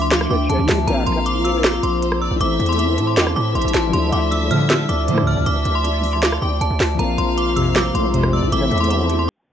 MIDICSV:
0, 0, Header, 1, 9, 480
1, 0, Start_track
1, 0, Key_signature, -1, "minor"
1, 0, Tempo, 382166
1, 1102, Time_signature, 4, 2, 24, 8
1, 11668, End_track
2, 0, Start_track
2, 0, Title_t, "Synth bell"
2, 0, Program_c, 0, 98
2, 20, Note_on_c, 0, 84, 83
2, 121, Note_off_c, 0, 84, 0
2, 139, Note_on_c, 0, 86, 87
2, 340, Note_off_c, 0, 86, 0
2, 381, Note_on_c, 0, 86, 82
2, 581, Note_off_c, 0, 86, 0
2, 622, Note_on_c, 0, 81, 84
2, 1073, Note_off_c, 0, 81, 0
2, 1098, Note_on_c, 0, 82, 99
2, 1299, Note_off_c, 0, 82, 0
2, 1337, Note_on_c, 0, 84, 85
2, 1539, Note_off_c, 0, 84, 0
2, 1583, Note_on_c, 0, 86, 84
2, 1782, Note_off_c, 0, 86, 0
2, 1816, Note_on_c, 0, 88, 83
2, 2018, Note_off_c, 0, 88, 0
2, 2063, Note_on_c, 0, 86, 96
2, 2262, Note_off_c, 0, 86, 0
2, 2302, Note_on_c, 0, 84, 79
2, 2753, Note_off_c, 0, 84, 0
2, 2783, Note_on_c, 0, 88, 72
2, 2982, Note_off_c, 0, 88, 0
2, 3024, Note_on_c, 0, 86, 108
2, 3361, Note_off_c, 0, 86, 0
2, 3377, Note_on_c, 0, 84, 92
2, 3479, Note_off_c, 0, 84, 0
2, 3500, Note_on_c, 0, 86, 81
2, 3839, Note_off_c, 0, 86, 0
2, 3858, Note_on_c, 0, 84, 76
2, 3960, Note_off_c, 0, 84, 0
2, 3974, Note_on_c, 0, 86, 88
2, 4177, Note_off_c, 0, 86, 0
2, 4221, Note_on_c, 0, 86, 89
2, 4421, Note_off_c, 0, 86, 0
2, 4461, Note_on_c, 0, 84, 81
2, 4661, Note_off_c, 0, 84, 0
2, 4699, Note_on_c, 0, 81, 74
2, 4900, Note_off_c, 0, 81, 0
2, 4939, Note_on_c, 0, 84, 103
2, 5140, Note_off_c, 0, 84, 0
2, 5180, Note_on_c, 0, 86, 92
2, 5380, Note_off_c, 0, 86, 0
2, 5418, Note_on_c, 0, 88, 78
2, 5619, Note_off_c, 0, 88, 0
2, 5663, Note_on_c, 0, 89, 94
2, 5862, Note_off_c, 0, 89, 0
2, 5900, Note_on_c, 0, 88, 84
2, 6101, Note_off_c, 0, 88, 0
2, 6141, Note_on_c, 0, 86, 85
2, 6593, Note_off_c, 0, 86, 0
2, 6622, Note_on_c, 0, 89, 92
2, 6821, Note_off_c, 0, 89, 0
2, 6862, Note_on_c, 0, 86, 100
2, 7201, Note_off_c, 0, 86, 0
2, 7224, Note_on_c, 0, 84, 90
2, 7323, Note_off_c, 0, 84, 0
2, 7338, Note_on_c, 0, 86, 72
2, 7678, Note_off_c, 0, 86, 0
2, 7700, Note_on_c, 0, 84, 82
2, 7801, Note_off_c, 0, 84, 0
2, 7820, Note_on_c, 0, 86, 88
2, 8020, Note_off_c, 0, 86, 0
2, 8064, Note_on_c, 0, 86, 83
2, 8263, Note_off_c, 0, 86, 0
2, 8304, Note_on_c, 0, 81, 87
2, 8754, Note_off_c, 0, 81, 0
2, 8780, Note_on_c, 0, 82, 98
2, 8980, Note_off_c, 0, 82, 0
2, 9020, Note_on_c, 0, 84, 89
2, 9220, Note_off_c, 0, 84, 0
2, 9264, Note_on_c, 0, 86, 81
2, 9463, Note_off_c, 0, 86, 0
2, 9499, Note_on_c, 0, 88, 86
2, 9700, Note_off_c, 0, 88, 0
2, 9748, Note_on_c, 0, 86, 99
2, 9945, Note_off_c, 0, 86, 0
2, 9984, Note_on_c, 0, 84, 80
2, 10434, Note_off_c, 0, 84, 0
2, 10465, Note_on_c, 0, 88, 71
2, 10663, Note_off_c, 0, 88, 0
2, 10707, Note_on_c, 0, 86, 107
2, 11043, Note_off_c, 0, 86, 0
2, 11060, Note_on_c, 0, 84, 93
2, 11160, Note_off_c, 0, 84, 0
2, 11182, Note_on_c, 0, 86, 85
2, 11520, Note_off_c, 0, 86, 0
2, 11543, Note_on_c, 0, 84, 81
2, 11642, Note_off_c, 0, 84, 0
2, 11668, End_track
3, 0, Start_track
3, 0, Title_t, "Violin section"
3, 0, Program_c, 1, 48
3, 142, Note_on_c, 1, 77, 84
3, 370, Note_off_c, 1, 77, 0
3, 382, Note_on_c, 1, 79, 81
3, 610, Note_off_c, 1, 79, 0
3, 1102, Note_on_c, 1, 77, 106
3, 2492, Note_off_c, 1, 77, 0
3, 2541, Note_on_c, 1, 72, 83
3, 2769, Note_off_c, 1, 72, 0
3, 2781, Note_on_c, 1, 74, 90
3, 3009, Note_off_c, 1, 74, 0
3, 3020, Note_on_c, 1, 76, 112
3, 3931, Note_off_c, 1, 76, 0
3, 3983, Note_on_c, 1, 77, 80
3, 4210, Note_off_c, 1, 77, 0
3, 4222, Note_on_c, 1, 76, 88
3, 4899, Note_off_c, 1, 76, 0
3, 4942, Note_on_c, 1, 76, 115
3, 6332, Note_off_c, 1, 76, 0
3, 6381, Note_on_c, 1, 72, 91
3, 6609, Note_off_c, 1, 72, 0
3, 6622, Note_on_c, 1, 74, 81
3, 6850, Note_off_c, 1, 74, 0
3, 6862, Note_on_c, 1, 76, 107
3, 7772, Note_off_c, 1, 76, 0
3, 7821, Note_on_c, 1, 77, 87
3, 8049, Note_off_c, 1, 77, 0
3, 8060, Note_on_c, 1, 79, 82
3, 8289, Note_off_c, 1, 79, 0
3, 8782, Note_on_c, 1, 77, 108
3, 10172, Note_off_c, 1, 77, 0
3, 10224, Note_on_c, 1, 72, 84
3, 10451, Note_off_c, 1, 72, 0
3, 10464, Note_on_c, 1, 74, 95
3, 10691, Note_off_c, 1, 74, 0
3, 10705, Note_on_c, 1, 76, 116
3, 11613, Note_off_c, 1, 76, 0
3, 11668, End_track
4, 0, Start_track
4, 0, Title_t, "Analog synth pad"
4, 0, Program_c, 2, 89
4, 0, Note_on_c, 2, 53, 77
4, 0, Note_on_c, 2, 62, 84
4, 0, Note_on_c, 2, 76, 94
4, 1063, Note_off_c, 2, 76, 0
4, 1064, Note_off_c, 2, 53, 0
4, 1064, Note_off_c, 2, 62, 0
4, 1102, Note_on_c, 2, 82, 96
4, 1103, Note_on_c, 2, 65, 85
4, 1103, Note_on_c, 2, 72, 77
4, 3003, Note_off_c, 2, 65, 0
4, 3003, Note_off_c, 2, 82, 0
4, 3018, Note_on_c, 2, 64, 83
4, 3019, Note_on_c, 2, 81, 92
4, 4904, Note_off_c, 2, 72, 0
4, 4921, Note_off_c, 2, 64, 0
4, 4921, Note_off_c, 2, 81, 0
4, 4941, Note_on_c, 2, 74, 78
4, 4941, Note_on_c, 2, 76, 87
4, 4941, Note_on_c, 2, 81, 91
4, 8743, Note_off_c, 2, 74, 0
4, 8743, Note_off_c, 2, 76, 0
4, 8743, Note_off_c, 2, 81, 0
4, 8782, Note_on_c, 2, 65, 82
4, 8782, Note_on_c, 2, 72, 79
4, 8782, Note_on_c, 2, 82, 95
4, 10683, Note_off_c, 2, 65, 0
4, 10683, Note_off_c, 2, 72, 0
4, 10683, Note_off_c, 2, 82, 0
4, 10701, Note_on_c, 2, 72, 77
4, 10701, Note_on_c, 2, 81, 91
4, 10702, Note_on_c, 2, 64, 85
4, 11668, Note_off_c, 2, 64, 0
4, 11668, Note_off_c, 2, 72, 0
4, 11668, Note_off_c, 2, 81, 0
4, 11668, End_track
5, 0, Start_track
5, 0, Title_t, "Grand piano"
5, 0, Program_c, 3, 0
5, 0, Control_c, 3, 64, 127
5, 0, Note_on_c, 3, 53, 69
5, 0, Note_on_c, 3, 57, 64
5, 0, Note_on_c, 3, 62, 65
5, 0, Note_on_c, 3, 64, 82
5, 1021, Note_off_c, 3, 53, 0
5, 1040, Note_on_c, 3, 53, 70
5, 1041, Note_off_c, 3, 57, 0
5, 1061, Note_off_c, 3, 62, 0
5, 1081, Note_off_c, 3, 64, 0
5, 1081, Note_on_c, 3, 58, 64
5, 1120, Control_c, 3, 64, 0
5, 1121, Note_on_c, 3, 60, 67
5, 1162, Note_on_c, 3, 65, 81
5, 1352, Control_c, 3, 64, 127
5, 2952, Note_off_c, 3, 53, 0
5, 2963, Note_on_c, 3, 52, 71
5, 2973, Note_off_c, 3, 58, 0
5, 2993, Note_off_c, 3, 60, 0
5, 3003, Note_on_c, 3, 57, 65
5, 3014, Note_off_c, 3, 65, 0
5, 3038, Control_c, 3, 64, 0
5, 3043, Note_on_c, 3, 60, 67
5, 3083, Note_on_c, 3, 64, 81
5, 3274, Control_c, 3, 64, 127
5, 4873, Note_off_c, 3, 52, 0
5, 4880, Note_on_c, 3, 53, 67
5, 4894, Note_off_c, 3, 57, 0
5, 4914, Note_off_c, 3, 60, 0
5, 4921, Note_on_c, 3, 57, 63
5, 4935, Note_off_c, 3, 64, 0
5, 4959, Control_c, 3, 64, 0
5, 4961, Note_on_c, 3, 62, 65
5, 5001, Note_on_c, 3, 64, 79
5, 5156, Control_c, 3, 64, 127
5, 8701, Note_off_c, 3, 53, 0
5, 8721, Note_off_c, 3, 57, 0
5, 8721, Note_on_c, 3, 53, 70
5, 8741, Note_off_c, 3, 62, 0
5, 8761, Note_off_c, 3, 64, 0
5, 8762, Note_on_c, 3, 58, 66
5, 8797, Control_c, 3, 64, 0
5, 8801, Note_on_c, 3, 60, 65
5, 8842, Note_on_c, 3, 65, 81
5, 9009, Control_c, 3, 64, 127
5, 10633, Note_off_c, 3, 53, 0
5, 10644, Note_on_c, 3, 52, 69
5, 10653, Note_off_c, 3, 58, 0
5, 10673, Note_off_c, 3, 60, 0
5, 10685, Note_on_c, 3, 57, 66
5, 10694, Note_off_c, 3, 65, 0
5, 10720, Control_c, 3, 64, 0
5, 10725, Note_on_c, 3, 60, 67
5, 10765, Note_on_c, 3, 64, 81
5, 10927, Control_c, 3, 64, 127
5, 11668, Note_off_c, 3, 52, 0
5, 11668, Note_off_c, 3, 57, 0
5, 11668, Note_off_c, 3, 60, 0
5, 11668, Note_off_c, 3, 64, 0
5, 11668, End_track
6, 0, Start_track
6, 0, Title_t, "Analog polysynth"
6, 0, Program_c, 4, 90
6, 5662, Note_on_c, 4, 45, 106
6, 5662, Note_on_c, 4, 50, 100
6, 5662, Note_on_c, 4, 53, 111
6, 5764, Note_off_c, 4, 45, 0
6, 5764, Note_off_c, 4, 50, 0
6, 5764, Note_off_c, 4, 53, 0
6, 6382, Note_on_c, 4, 45, 109
6, 6382, Note_on_c, 4, 50, 106
6, 6382, Note_on_c, 4, 53, 107
6, 6724, Note_off_c, 4, 45, 0
6, 6724, Note_off_c, 4, 50, 0
6, 6724, Note_off_c, 4, 53, 0
6, 9503, Note_on_c, 4, 41, 102
6, 9503, Note_on_c, 4, 48, 125
6, 9604, Note_off_c, 4, 41, 0
6, 9605, Note_off_c, 4, 48, 0
6, 10223, Note_on_c, 4, 41, 95
6, 10223, Note_on_c, 4, 48, 116
6, 10565, Note_off_c, 4, 41, 0
6, 10565, Note_off_c, 4, 48, 0
6, 11668, End_track
7, 0, Start_track
7, 0, Title_t, "808-style bass"
7, 0, Program_c, 5, 38
7, 0, Note_on_c, 5, 38, 104
7, 344, Note_off_c, 5, 38, 0
7, 383, Note_on_c, 5, 38, 103
7, 613, Note_off_c, 5, 38, 0
7, 622, Note_on_c, 5, 38, 109
7, 733, Note_off_c, 5, 38, 0
7, 741, Note_on_c, 5, 38, 103
7, 853, Note_off_c, 5, 38, 0
7, 861, Note_on_c, 5, 38, 107
7, 1092, Note_off_c, 5, 38, 0
7, 1101, Note_on_c, 5, 34, 115
7, 1332, Note_off_c, 5, 34, 0
7, 1341, Note_on_c, 5, 34, 103
7, 2263, Note_off_c, 5, 34, 0
7, 2300, Note_on_c, 5, 34, 99
7, 2877, Note_off_c, 5, 34, 0
7, 2901, Note_on_c, 5, 34, 98
7, 3013, Note_off_c, 5, 34, 0
7, 3021, Note_on_c, 5, 33, 115
7, 3252, Note_off_c, 5, 33, 0
7, 3261, Note_on_c, 5, 40, 108
7, 3741, Note_on_c, 5, 45, 105
7, 3760, Note_off_c, 5, 40, 0
7, 3981, Note_on_c, 5, 40, 106
7, 4000, Note_off_c, 5, 45, 0
7, 4210, Note_off_c, 5, 40, 0
7, 4221, Note_on_c, 5, 45, 102
7, 4452, Note_off_c, 5, 45, 0
7, 4460, Note_on_c, 5, 33, 110
7, 4573, Note_off_c, 5, 33, 0
7, 4581, Note_on_c, 5, 33, 102
7, 4692, Note_off_c, 5, 33, 0
7, 4699, Note_on_c, 5, 33, 107
7, 4931, Note_off_c, 5, 33, 0
7, 4940, Note_on_c, 5, 38, 117
7, 5172, Note_off_c, 5, 38, 0
7, 5181, Note_on_c, 5, 38, 107
7, 5662, Note_on_c, 5, 50, 104
7, 5681, Note_off_c, 5, 38, 0
7, 6118, Note_off_c, 5, 50, 0
7, 6142, Note_on_c, 5, 38, 104
7, 6381, Note_on_c, 5, 45, 100
7, 6400, Note_off_c, 5, 38, 0
7, 6562, Note_on_c, 5, 38, 101
7, 6580, Note_off_c, 5, 45, 0
7, 6733, Note_off_c, 5, 38, 0
7, 6742, Note_on_c, 5, 38, 99
7, 6854, Note_off_c, 5, 38, 0
7, 6861, Note_on_c, 5, 38, 116
7, 7092, Note_off_c, 5, 38, 0
7, 7101, Note_on_c, 5, 38, 108
7, 8023, Note_off_c, 5, 38, 0
7, 8062, Note_on_c, 5, 38, 103
7, 8292, Note_off_c, 5, 38, 0
7, 8301, Note_on_c, 5, 38, 109
7, 8417, Note_off_c, 5, 38, 0
7, 8422, Note_on_c, 5, 38, 101
7, 8533, Note_off_c, 5, 38, 0
7, 8540, Note_on_c, 5, 38, 106
7, 8772, Note_off_c, 5, 38, 0
7, 8781, Note_on_c, 5, 34, 115
7, 9012, Note_off_c, 5, 34, 0
7, 9021, Note_on_c, 5, 34, 105
7, 9943, Note_off_c, 5, 34, 0
7, 9983, Note_on_c, 5, 34, 103
7, 10559, Note_off_c, 5, 34, 0
7, 10584, Note_on_c, 5, 34, 98
7, 10695, Note_off_c, 5, 34, 0
7, 10703, Note_on_c, 5, 33, 114
7, 10933, Note_off_c, 5, 33, 0
7, 10942, Note_on_c, 5, 40, 108
7, 11662, Note_off_c, 5, 40, 0
7, 11668, End_track
8, 0, Start_track
8, 0, Title_t, "Downlifter"
8, 0, Program_c, 6, 103
8, 0, Note_on_c, 6, 60, 89
8, 1102, Note_off_c, 6, 60, 0
8, 11668, End_track
9, 0, Start_track
9, 0, Title_t, "Drums"
9, 142, Note_on_c, 9, 38, 121
9, 143, Note_on_c, 9, 42, 72
9, 150, Note_on_c, 9, 39, 96
9, 263, Note_on_c, 9, 37, 95
9, 268, Note_off_c, 9, 38, 0
9, 269, Note_off_c, 9, 42, 0
9, 276, Note_off_c, 9, 39, 0
9, 389, Note_off_c, 9, 37, 0
9, 623, Note_on_c, 9, 42, 79
9, 748, Note_off_c, 9, 42, 0
9, 859, Note_on_c, 9, 46, 62
9, 861, Note_on_c, 9, 38, 97
9, 869, Note_on_c, 9, 39, 79
9, 985, Note_off_c, 9, 46, 0
9, 987, Note_off_c, 9, 38, 0
9, 995, Note_off_c, 9, 39, 0
9, 1101, Note_on_c, 9, 42, 80
9, 1227, Note_off_c, 9, 42, 0
9, 1339, Note_on_c, 9, 42, 67
9, 1465, Note_off_c, 9, 42, 0
9, 1583, Note_on_c, 9, 42, 78
9, 1708, Note_off_c, 9, 42, 0
9, 1822, Note_on_c, 9, 42, 77
9, 1947, Note_off_c, 9, 42, 0
9, 2062, Note_on_c, 9, 38, 119
9, 2063, Note_on_c, 9, 42, 75
9, 2070, Note_on_c, 9, 39, 95
9, 2187, Note_off_c, 9, 38, 0
9, 2188, Note_off_c, 9, 42, 0
9, 2195, Note_off_c, 9, 39, 0
9, 2303, Note_on_c, 9, 42, 84
9, 2429, Note_off_c, 9, 42, 0
9, 2543, Note_on_c, 9, 42, 82
9, 2662, Note_on_c, 9, 37, 92
9, 2668, Note_off_c, 9, 42, 0
9, 2787, Note_off_c, 9, 37, 0
9, 3022, Note_on_c, 9, 42, 78
9, 3148, Note_off_c, 9, 42, 0
9, 3263, Note_on_c, 9, 42, 42
9, 3343, Note_off_c, 9, 42, 0
9, 3343, Note_on_c, 9, 42, 57
9, 3423, Note_off_c, 9, 42, 0
9, 3423, Note_on_c, 9, 42, 71
9, 3504, Note_off_c, 9, 42, 0
9, 3504, Note_on_c, 9, 42, 77
9, 3629, Note_off_c, 9, 42, 0
9, 3742, Note_on_c, 9, 42, 79
9, 3868, Note_off_c, 9, 42, 0
9, 3982, Note_on_c, 9, 38, 121
9, 3983, Note_on_c, 9, 42, 76
9, 3990, Note_on_c, 9, 39, 96
9, 4103, Note_on_c, 9, 37, 95
9, 4108, Note_off_c, 9, 38, 0
9, 4109, Note_off_c, 9, 42, 0
9, 4116, Note_off_c, 9, 39, 0
9, 4229, Note_off_c, 9, 37, 0
9, 4462, Note_on_c, 9, 42, 50
9, 4541, Note_off_c, 9, 42, 0
9, 4541, Note_on_c, 9, 42, 67
9, 4622, Note_off_c, 9, 42, 0
9, 4622, Note_on_c, 9, 42, 83
9, 4699, Note_off_c, 9, 42, 0
9, 4699, Note_on_c, 9, 42, 87
9, 4701, Note_on_c, 9, 38, 97
9, 4709, Note_on_c, 9, 39, 76
9, 4825, Note_off_c, 9, 42, 0
9, 4827, Note_off_c, 9, 38, 0
9, 4835, Note_off_c, 9, 39, 0
9, 4941, Note_on_c, 9, 42, 78
9, 5067, Note_off_c, 9, 42, 0
9, 5181, Note_on_c, 9, 42, 71
9, 5306, Note_off_c, 9, 42, 0
9, 5423, Note_on_c, 9, 42, 77
9, 5549, Note_off_c, 9, 42, 0
9, 5662, Note_on_c, 9, 42, 76
9, 5787, Note_off_c, 9, 42, 0
9, 5901, Note_on_c, 9, 38, 118
9, 5902, Note_on_c, 9, 42, 74
9, 5909, Note_on_c, 9, 39, 99
9, 6027, Note_off_c, 9, 38, 0
9, 6027, Note_off_c, 9, 42, 0
9, 6034, Note_off_c, 9, 39, 0
9, 6144, Note_on_c, 9, 42, 80
9, 6269, Note_off_c, 9, 42, 0
9, 6382, Note_on_c, 9, 42, 85
9, 6502, Note_on_c, 9, 37, 91
9, 6508, Note_off_c, 9, 42, 0
9, 6628, Note_off_c, 9, 37, 0
9, 6861, Note_on_c, 9, 42, 82
9, 6987, Note_off_c, 9, 42, 0
9, 7099, Note_on_c, 9, 42, 69
9, 7225, Note_off_c, 9, 42, 0
9, 7342, Note_on_c, 9, 42, 76
9, 7468, Note_off_c, 9, 42, 0
9, 7581, Note_on_c, 9, 46, 55
9, 7706, Note_off_c, 9, 46, 0
9, 7821, Note_on_c, 9, 38, 121
9, 7822, Note_on_c, 9, 42, 74
9, 7829, Note_on_c, 9, 39, 96
9, 7943, Note_on_c, 9, 37, 94
9, 7947, Note_off_c, 9, 38, 0
9, 7947, Note_off_c, 9, 42, 0
9, 7955, Note_off_c, 9, 39, 0
9, 8069, Note_off_c, 9, 37, 0
9, 8304, Note_on_c, 9, 42, 83
9, 8429, Note_off_c, 9, 42, 0
9, 8540, Note_on_c, 9, 46, 62
9, 8542, Note_on_c, 9, 38, 95
9, 8550, Note_on_c, 9, 39, 77
9, 8666, Note_off_c, 9, 46, 0
9, 8668, Note_off_c, 9, 38, 0
9, 8676, Note_off_c, 9, 39, 0
9, 8783, Note_on_c, 9, 42, 77
9, 8908, Note_off_c, 9, 42, 0
9, 9021, Note_on_c, 9, 42, 69
9, 9147, Note_off_c, 9, 42, 0
9, 9264, Note_on_c, 9, 42, 79
9, 9390, Note_off_c, 9, 42, 0
9, 9503, Note_on_c, 9, 42, 77
9, 9629, Note_off_c, 9, 42, 0
9, 9743, Note_on_c, 9, 38, 119
9, 9744, Note_on_c, 9, 42, 72
9, 9751, Note_on_c, 9, 39, 94
9, 9869, Note_off_c, 9, 38, 0
9, 9870, Note_off_c, 9, 42, 0
9, 9877, Note_off_c, 9, 39, 0
9, 9985, Note_on_c, 9, 42, 84
9, 10111, Note_off_c, 9, 42, 0
9, 10223, Note_on_c, 9, 42, 82
9, 10343, Note_on_c, 9, 37, 91
9, 10349, Note_off_c, 9, 42, 0
9, 10468, Note_off_c, 9, 37, 0
9, 10704, Note_on_c, 9, 42, 81
9, 10830, Note_off_c, 9, 42, 0
9, 10945, Note_on_c, 9, 42, 43
9, 11024, Note_off_c, 9, 42, 0
9, 11024, Note_on_c, 9, 42, 58
9, 11104, Note_off_c, 9, 42, 0
9, 11104, Note_on_c, 9, 42, 74
9, 11185, Note_off_c, 9, 42, 0
9, 11185, Note_on_c, 9, 42, 75
9, 11311, Note_off_c, 9, 42, 0
9, 11424, Note_on_c, 9, 42, 79
9, 11549, Note_off_c, 9, 42, 0
9, 11668, End_track
0, 0, End_of_file